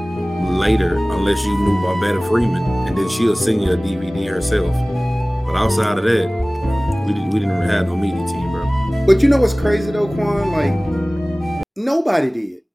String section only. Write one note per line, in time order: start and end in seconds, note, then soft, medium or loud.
0.00 1.63 A#3 medium
0.00 1.64 G#4 medium
0.00 1.64 D#5 medium
1.67 2.65 A3 medium
1.67 2.65 F#4 medium
1.67 2.65 E5 medium
2.65 3.64 B3 medium
2.65 3.64 A4 medium
2.65 3.64 D#5 medium
3.64 5.61 D4 medium
3.64 5.62 G4 medium
3.64 5.62 E5 medium
5.64 6.63 A#3 medium
5.64 6.63 F4 medium
6.63 7.62 A#3 medium
6.63 7.62 E4 medium
7.62 9.59 A3 medium
7.62 10.57 E5 medium
9.62 10.60 C4 medium
10.61 11.59 B3 medium
10.61 11.59 D#5 medium
11.59 11.63 A3 medium
11.59 11.63 E4 medium
11.59 11.63 D5 medium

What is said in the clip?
later, unless you knew Barbetta Freeman, and then she'll send you a DVD herself. But outside of that, we didn't we didn't have no media team, bro. But you know what's crazy though, Quan? Like nobody did.